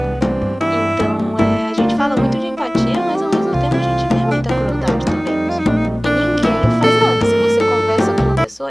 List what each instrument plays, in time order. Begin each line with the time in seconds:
Already playing: upright bass C2, grand piano E3 G3 B3 D4, tenor saxophone B3
0.03 high conga
0.21 grand piano E3 G3 B3 D4, tenor saxophone C4, high bongo, high conga
0.41 upright bass G2, high conga
0.60 grand piano E3 G3 B3 D4, tenor saxophone E4, high bongo, high conga
0.81 high conga
1.00 upright bass G2, grand piano E3 G3 B3 D4, high bongo, low bongo, high conga
1.19 high conga
1.38 upright bass G1, grand piano G3 A#3 D4, tenor saxophone E4, high bongo, high conga
1.78 upright bass G1, grand piano G3 A#3 D4, tenor saxophone F4, high bongo, high conga
1.98 tenor saxophone D4
2.17 upright bass C2, grand piano G3 A#3 C4, tenor saxophone C4, high bongo, high conga
2.57 tenor saxophone E4
2.75 upright bass C2, grand piano G3 A#3 C4, high bongo, high conga
2.94 grand piano E3 G3 A3 C4, tenor saxophone F4, high bongo, high conga
3.14 tenor saxophone G4, high conga
3.33 grand piano E3 G3 A3 C4, high bongo, high conga
3.52 upright bass C2, tenor saxophone F4, high conga
3.71 grand piano E3 G3 A3 C4, tenor saxophone F4, high bongo, high conga, low conga
3.90 high conga
4.10 upright bass C2, grand piano E3 G3 A3 C4, high bongo, low bongo, high conga
4.31 tenor saxophone D4
4.49 grand piano D#3 F3 A#3 D4, tenor saxophone C4, high bongo, high conga
4.68 tenor saxophone D4, high bongo, high conga
4.81 tenor saxophone C4
4.88 grand piano D#3 F3 A#3 D4, tenor saxophone A#3, high bongo, high conga
4.99 tenor saxophone C4
5.07 upright bass F2, tenor saxophone D#4, high bongo, high conga
5.26 grand piano G3 A3 C4 D#4, high bongo, high conga
5.46 tenor saxophone F4, high conga
5.59 tenor saxophone D#4
5.66 upright bass A#1, grand piano G3 A3 C4 D#4, tenor saxophone D4, high bongo, low bongo, high conga
5.77 tenor saxophone D#4
5.85 high bongo, high conga
6.04 grand piano E3 A3 C4 D4, tenor saxophone D4, high bongo, high conga
6.24 high conga
6.43 grand piano E3 A3 C4 D4, tenor saxophone E4, high bongo, high conga
6.63 upright bass A#2, high conga
6.82 grand piano E3 A3 C4 D4, tenor saxophone A4, high bongo, high conga, low conga
7.02 high conga, low conga
7.21 upright bass G2, grand piano E3 A3 C4 D4, tenor saxophone A#4, high bongo, low bongo, high conga
7.40 high conga
7.60 grand piano F3 A3 A#3 D4, tenor saxophone A4, high bongo, high conga
7.79 high bongo, high conga
7.98 grand piano F3 A3 A#3 D4, tenor saxophone G4, high bongo, high conga
8.18 upright bass C2, high bongo, high conga
8.37 grand piano E3 A3 A#3 D4, tenor saxophone E4, high bongo, high conga